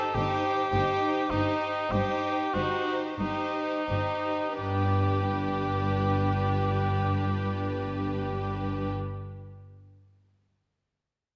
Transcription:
0, 0, Header, 1, 7, 480
1, 0, Start_track
1, 0, Key_signature, 1, "major"
1, 0, Tempo, 1121495
1, 309, Tempo, 1195219
1, 789, Tempo, 1273885
1, 1269, Tempo, 1376147
1, 1749, Time_signature, 4, 2, 24, 8
1, 1749, Tempo, 1301518
1, 4252, End_track
2, 0, Start_track
2, 0, Title_t, "Violin section"
2, 0, Program_c, 0, 48
2, 0, Note_on_c, 0, 72, 42
2, 61, Note_off_c, 0, 72, 0
2, 66, Note_on_c, 0, 72, 42
2, 304, Note_off_c, 0, 72, 0
2, 311, Note_on_c, 0, 72, 38
2, 537, Note_off_c, 0, 72, 0
2, 542, Note_on_c, 0, 72, 35
2, 779, Note_off_c, 0, 72, 0
2, 784, Note_on_c, 0, 72, 38
2, 1017, Note_off_c, 0, 72, 0
2, 1025, Note_on_c, 0, 72, 33
2, 1265, Note_off_c, 0, 72, 0
2, 1275, Note_on_c, 0, 72, 29
2, 1510, Note_off_c, 0, 72, 0
2, 1515, Note_on_c, 0, 72, 27
2, 1746, Note_off_c, 0, 72, 0
2, 1748, Note_on_c, 0, 71, 30
2, 3351, Note_off_c, 0, 71, 0
2, 4252, End_track
3, 0, Start_track
3, 0, Title_t, "Cor anglais"
3, 0, Program_c, 1, 69
3, 0, Note_on_c, 1, 69, 63
3, 61, Note_on_c, 1, 67, 62
3, 67, Note_off_c, 1, 69, 0
3, 543, Note_on_c, 1, 63, 48
3, 549, Note_off_c, 1, 67, 0
3, 789, Note_on_c, 1, 67, 51
3, 795, Note_off_c, 1, 63, 0
3, 1024, Note_on_c, 1, 66, 50
3, 1029, Note_off_c, 1, 67, 0
3, 1202, Note_off_c, 1, 66, 0
3, 1266, Note_on_c, 1, 63, 45
3, 1738, Note_off_c, 1, 63, 0
3, 1744, Note_on_c, 1, 67, 38
3, 3347, Note_off_c, 1, 67, 0
3, 4252, End_track
4, 0, Start_track
4, 0, Title_t, "Violin section"
4, 0, Program_c, 2, 48
4, 0, Note_on_c, 2, 67, 45
4, 54, Note_off_c, 2, 67, 0
4, 59, Note_on_c, 2, 67, 38
4, 295, Note_off_c, 2, 67, 0
4, 300, Note_on_c, 2, 67, 37
4, 533, Note_off_c, 2, 67, 0
4, 538, Note_on_c, 2, 67, 36
4, 778, Note_off_c, 2, 67, 0
4, 783, Note_on_c, 2, 67, 34
4, 1014, Note_off_c, 2, 67, 0
4, 1019, Note_on_c, 2, 67, 28
4, 1260, Note_off_c, 2, 67, 0
4, 1265, Note_on_c, 2, 67, 31
4, 1505, Note_off_c, 2, 67, 0
4, 1509, Note_on_c, 2, 67, 25
4, 1742, Note_off_c, 2, 67, 0
4, 1746, Note_on_c, 2, 67, 29
4, 3349, Note_off_c, 2, 67, 0
4, 4252, End_track
5, 0, Start_track
5, 0, Title_t, "Viola section"
5, 0, Program_c, 3, 48
5, 0, Note_on_c, 3, 63, 42
5, 66, Note_off_c, 3, 63, 0
5, 76, Note_on_c, 3, 63, 35
5, 308, Note_off_c, 3, 63, 0
5, 317, Note_on_c, 3, 63, 39
5, 545, Note_off_c, 3, 63, 0
5, 553, Note_on_c, 3, 63, 35
5, 789, Note_off_c, 3, 63, 0
5, 793, Note_on_c, 3, 63, 38
5, 1022, Note_off_c, 3, 63, 0
5, 1029, Note_on_c, 3, 63, 32
5, 1267, Note_off_c, 3, 63, 0
5, 1274, Note_on_c, 3, 63, 29
5, 1509, Note_off_c, 3, 63, 0
5, 1520, Note_on_c, 3, 63, 29
5, 1748, Note_off_c, 3, 63, 0
5, 1759, Note_on_c, 3, 62, 29
5, 3361, Note_off_c, 3, 62, 0
5, 4252, End_track
6, 0, Start_track
6, 0, Title_t, "Cello section"
6, 0, Program_c, 4, 48
6, 67, Note_on_c, 4, 43, 41
6, 102, Note_off_c, 4, 43, 0
6, 311, Note_on_c, 4, 43, 41
6, 343, Note_off_c, 4, 43, 0
6, 547, Note_on_c, 4, 43, 39
6, 579, Note_off_c, 4, 43, 0
6, 791, Note_on_c, 4, 43, 39
6, 821, Note_off_c, 4, 43, 0
6, 1023, Note_on_c, 4, 43, 35
6, 1053, Note_off_c, 4, 43, 0
6, 1267, Note_on_c, 4, 43, 31
6, 1295, Note_off_c, 4, 43, 0
6, 1510, Note_on_c, 4, 43, 26
6, 1538, Note_off_c, 4, 43, 0
6, 1750, Note_on_c, 4, 43, 29
6, 3353, Note_off_c, 4, 43, 0
6, 4252, End_track
7, 0, Start_track
7, 0, Title_t, "Double bass section"
7, 0, Program_c, 5, 48
7, 68, Note_on_c, 5, 31, 39
7, 102, Note_off_c, 5, 31, 0
7, 312, Note_on_c, 5, 31, 39
7, 344, Note_off_c, 5, 31, 0
7, 544, Note_on_c, 5, 31, 34
7, 576, Note_off_c, 5, 31, 0
7, 787, Note_on_c, 5, 31, 38
7, 817, Note_off_c, 5, 31, 0
7, 1025, Note_on_c, 5, 31, 34
7, 1055, Note_off_c, 5, 31, 0
7, 1270, Note_on_c, 5, 31, 31
7, 1297, Note_off_c, 5, 31, 0
7, 1512, Note_on_c, 5, 31, 28
7, 1540, Note_off_c, 5, 31, 0
7, 1748, Note_on_c, 5, 31, 30
7, 3351, Note_off_c, 5, 31, 0
7, 4252, End_track
0, 0, End_of_file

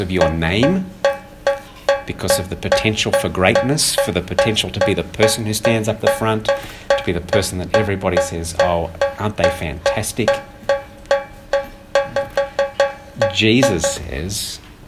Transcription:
0, 0, Header, 1, 2, 480
1, 0, Start_track
1, 0, Tempo, 419580
1, 1198, Time_signature, 4, 2, 24, 8
1, 15989, End_track
2, 0, Start_track
2, 0, Title_t, "Drums"
2, 241, Note_on_c, 9, 56, 83
2, 355, Note_off_c, 9, 56, 0
2, 720, Note_on_c, 9, 56, 69
2, 834, Note_off_c, 9, 56, 0
2, 1196, Note_on_c, 9, 56, 91
2, 1310, Note_off_c, 9, 56, 0
2, 1678, Note_on_c, 9, 56, 76
2, 1792, Note_off_c, 9, 56, 0
2, 2157, Note_on_c, 9, 56, 93
2, 2272, Note_off_c, 9, 56, 0
2, 2630, Note_on_c, 9, 56, 80
2, 2744, Note_off_c, 9, 56, 0
2, 3109, Note_on_c, 9, 56, 113
2, 3224, Note_off_c, 9, 56, 0
2, 3585, Note_on_c, 9, 56, 86
2, 3700, Note_off_c, 9, 56, 0
2, 4065, Note_on_c, 9, 56, 92
2, 4180, Note_off_c, 9, 56, 0
2, 4553, Note_on_c, 9, 56, 73
2, 4667, Note_off_c, 9, 56, 0
2, 5017, Note_on_c, 9, 56, 100
2, 5131, Note_off_c, 9, 56, 0
2, 5505, Note_on_c, 9, 56, 77
2, 5619, Note_off_c, 9, 56, 0
2, 5980, Note_on_c, 9, 56, 100
2, 6094, Note_off_c, 9, 56, 0
2, 6462, Note_on_c, 9, 56, 77
2, 6576, Note_off_c, 9, 56, 0
2, 6941, Note_on_c, 9, 56, 110
2, 7055, Note_off_c, 9, 56, 0
2, 7419, Note_on_c, 9, 56, 82
2, 7533, Note_off_c, 9, 56, 0
2, 7897, Note_on_c, 9, 56, 104
2, 8012, Note_off_c, 9, 56, 0
2, 8383, Note_on_c, 9, 56, 80
2, 8498, Note_off_c, 9, 56, 0
2, 8856, Note_on_c, 9, 56, 105
2, 8971, Note_off_c, 9, 56, 0
2, 9344, Note_on_c, 9, 56, 83
2, 9458, Note_off_c, 9, 56, 0
2, 9833, Note_on_c, 9, 56, 99
2, 9947, Note_off_c, 9, 56, 0
2, 10312, Note_on_c, 9, 56, 80
2, 10427, Note_off_c, 9, 56, 0
2, 10796, Note_on_c, 9, 56, 101
2, 10910, Note_off_c, 9, 56, 0
2, 11278, Note_on_c, 9, 56, 78
2, 11392, Note_off_c, 9, 56, 0
2, 11757, Note_on_c, 9, 56, 94
2, 11872, Note_off_c, 9, 56, 0
2, 12232, Note_on_c, 9, 56, 78
2, 12347, Note_off_c, 9, 56, 0
2, 12710, Note_on_c, 9, 56, 88
2, 12824, Note_off_c, 9, 56, 0
2, 13193, Note_on_c, 9, 56, 68
2, 13307, Note_off_c, 9, 56, 0
2, 13674, Note_on_c, 9, 56, 87
2, 13788, Note_off_c, 9, 56, 0
2, 13914, Note_on_c, 9, 56, 64
2, 14028, Note_off_c, 9, 56, 0
2, 14155, Note_on_c, 9, 56, 69
2, 14270, Note_off_c, 9, 56, 0
2, 14400, Note_on_c, 9, 56, 67
2, 14514, Note_off_c, 9, 56, 0
2, 14640, Note_on_c, 9, 56, 94
2, 14754, Note_off_c, 9, 56, 0
2, 15118, Note_on_c, 9, 56, 76
2, 15233, Note_off_c, 9, 56, 0
2, 15589, Note_on_c, 9, 56, 91
2, 15704, Note_off_c, 9, 56, 0
2, 15830, Note_on_c, 9, 56, 65
2, 15944, Note_off_c, 9, 56, 0
2, 15989, End_track
0, 0, End_of_file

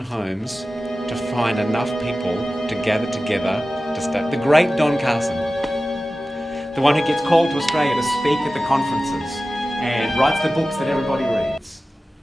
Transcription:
0, 0, Header, 1, 5, 480
1, 0, Start_track
1, 0, Key_signature, 5, "minor"
1, 0, Tempo, 811908
1, 271, Time_signature, 4, 2, 24, 8
1, 749, Tempo, 768246
1, 3149, Tempo, 833333
1, 4589, Tempo, 800000
1, 6970, End_track
2, 0, Start_track
2, 0, Title_t, "Violin"
2, 0, Program_c, 0, 40
2, 275, Note_on_c, 0, 75, 34
2, 2656, Note_on_c, 0, 73, 52
2, 2665, Note_off_c, 0, 75, 0
2, 3998, Note_off_c, 0, 73, 0
2, 4119, Note_on_c, 0, 80, 53
2, 4582, Note_on_c, 0, 83, 57
2, 4591, Note_off_c, 0, 80, 0
2, 5061, Note_on_c, 0, 82, 55
2, 5070, Note_off_c, 0, 83, 0
2, 5547, Note_on_c, 0, 80, 44
2, 5556, Note_off_c, 0, 82, 0
2, 6024, Note_on_c, 0, 79, 55
2, 6033, Note_off_c, 0, 80, 0
2, 6264, Note_on_c, 0, 75, 53
2, 6273, Note_off_c, 0, 79, 0
2, 6503, Note_off_c, 0, 75, 0
2, 6506, Note_on_c, 0, 73, 49
2, 6742, Note_on_c, 0, 76, 53
2, 6751, Note_off_c, 0, 73, 0
2, 6940, Note_off_c, 0, 76, 0
2, 6943, Note_on_c, 0, 76, 27
2, 6970, Note_off_c, 0, 76, 0
2, 6970, End_track
3, 0, Start_track
3, 0, Title_t, "Violin"
3, 0, Program_c, 1, 40
3, 267, Note_on_c, 1, 68, 36
3, 2177, Note_on_c, 1, 67, 42
3, 2186, Note_off_c, 1, 68, 0
3, 3997, Note_off_c, 1, 67, 0
3, 4124, Note_on_c, 1, 71, 34
3, 4569, Note_off_c, 1, 71, 0
3, 4600, Note_on_c, 1, 68, 39
3, 4841, Note_on_c, 1, 66, 36
3, 4850, Note_off_c, 1, 68, 0
3, 5075, Note_on_c, 1, 68, 40
3, 5084, Note_off_c, 1, 66, 0
3, 6047, Note_on_c, 1, 70, 44
3, 6056, Note_off_c, 1, 68, 0
3, 6970, Note_off_c, 1, 70, 0
3, 6970, End_track
4, 0, Start_track
4, 0, Title_t, "Viola"
4, 0, Program_c, 2, 41
4, 273, Note_on_c, 2, 59, 35
4, 2188, Note_on_c, 2, 58, 44
4, 2197, Note_off_c, 2, 59, 0
4, 4002, Note_off_c, 2, 58, 0
4, 4125, Note_on_c, 2, 63, 35
4, 4362, Note_on_c, 2, 61, 34
4, 4371, Note_off_c, 2, 63, 0
4, 4594, Note_on_c, 2, 59, 40
4, 4603, Note_off_c, 2, 61, 0
4, 5074, Note_on_c, 2, 63, 40
4, 5083, Note_off_c, 2, 59, 0
4, 5309, Note_off_c, 2, 63, 0
4, 5313, Note_on_c, 2, 61, 39
4, 5548, Note_off_c, 2, 61, 0
4, 5559, Note_on_c, 2, 59, 34
4, 5790, Note_off_c, 2, 59, 0
4, 5798, Note_on_c, 2, 59, 42
4, 6043, Note_on_c, 2, 63, 46
4, 6052, Note_off_c, 2, 59, 0
4, 6970, Note_off_c, 2, 63, 0
4, 6970, End_track
5, 0, Start_track
5, 0, Title_t, "Cello"
5, 0, Program_c, 3, 42
5, 270, Note_on_c, 3, 39, 36
5, 3975, Note_off_c, 3, 39, 0
5, 4121, Note_on_c, 3, 44, 38
5, 6029, Note_on_c, 3, 43, 39
5, 6038, Note_off_c, 3, 44, 0
5, 6970, Note_off_c, 3, 43, 0
5, 6970, End_track
0, 0, End_of_file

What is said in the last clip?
homes to find enough people to gather together to start. The great Don Carson, the one who gets called to Australia to speak at the conferences and writes the books that everybody reads,